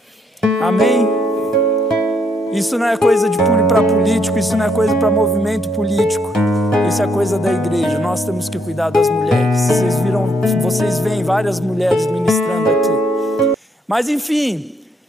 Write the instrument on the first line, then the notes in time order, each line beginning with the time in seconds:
nylon-string guitar
0.43 A3
0.79 C#4 E4 G#4
1.53 C#4
1.91 E4
3.02 G#4
3.39 F#2
3.75 A3 C#4 A4
4.50 A3
4.88 C#4
5.98 A4
6.35 G#2
6.72 B3 D#4 G#4
7.46 B3
7.83 D#4
8.94 G#4
9.31 B2
9.69 A3 D#4 A4
10.43 A3
10.80 D#4
11.91 A4
12.28 A3
12.65 C#4 E4 G#4
13.39 C#4